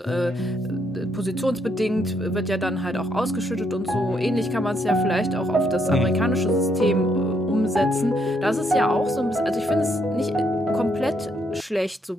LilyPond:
\new Staff \with { instrumentName = "Felt piano" } { \time 6/8 \key cis \dorian \tempo 4. = 62 << { r2. | r2. | gis''4. fis''4 dis''8 | cis''4 ais'8 b'4 r8 |
gis''4. fis''4 e''8 | e''4 fis''8 e''4 r8 | } \\ { b,8 fis8 cis'8 fis8 cis'8 fis'8 | fis,8 fis8 cis'8 fis8 cis'8 fis'8 | b,16 fis'16 cis'16 fis'16 cis'16 fis'16 fis16 fis'16 cis'16 fis'16 cis'16 fis'16 | fis,16 fis'16 cis'16 fis'16 cis'16 fis'16 fis16 fis'16 cis'16 fis'16 cis'16 fis'16 |
cis16 gis'16 b'16 gis'16 e'16 gis'16 gis16 gis'16 b'16 gis'16 e'16 gis'16 | gis,16 gis'16 b'16 gis'16 e'16 gis'16 gis16 gis'16 b'16 gis'16 e'16 gis'16 | } >> }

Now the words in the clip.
äh, positionsbedingt wird ja dann halt auch ausgeschüttet und so. Ähnlich kann man es ja vielleicht auch auf das mhm. amerikanische System äh, umsetzen. Das ist ja auch so ein bisschen, also ich finde es nicht komplett schlecht, so